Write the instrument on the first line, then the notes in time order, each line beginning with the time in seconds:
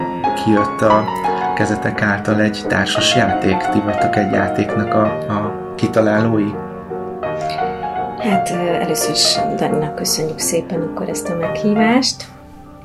upright piano
Already playing: F2 A#5
0.24 G#3 C#4 G#5
0.57 G#3 C#4 C#6
0.90 F#2 B5
1.07 A#5
1.24 A#3 C#4 F#4 G#5
1.41 F#5
1.60 A#3 C#4 F#4
1.95 G#2
2.30 G#3 B3 D#4
2.64 G#3 B3 D#4
2.95 A2 D#5
3.12 F5
3.29 F#3 C4 D#4 F#5
3.52 A5
3.64 F#3 C4 D#4 F#5
3.88 D#5
3.98 A#2 F5
4.14 F#5
4.33 F#3 A#3 D#4 D#5
4.69 A#2 G#3 A#3 D5
4.73 F4
4.87 F5
5.05 D#2 D#5
5.43 F#3 A#3 F#4
5.81 F#3 A#3 F#4
6.17 D#2
6.53 F#3 A#3 F#4
6.90 F#3 A#3 F#4
7.23 D#2 D#5
7.41 F5
7.58 F#3 A#3 A#4 F#5
7.83 G#5
7.96 F#3 A#3 A#4 F#5
8.20 D#5
8.31 D2 F5
8.53 D5
8.68 F3 A#3 A#4
8.90 A#4
9.01 F3 A#3 A#4 D5
9.25 D#5
9.35 D#2 F5
9.70 F#3 A#3 A#4
10.07 F#3 A#3 A#4
10.40 F2
10.75 G#3 D4 A#4
11.10 G#3 D4 A#4
11.25 D5
11.43 D#2 D#5
11.76 F#3 D#4 A#4 F5